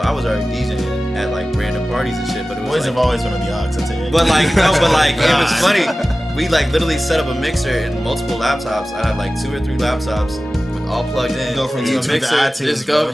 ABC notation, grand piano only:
X:1
M:4/4
L:1/8
Q:1/4=80
K:Bbm
V:1 name="Grand piano"
B, G B G B B, G B | B, F, B, E B, F, B, F | B, F d F d B, F d | B, A B c B e B A |]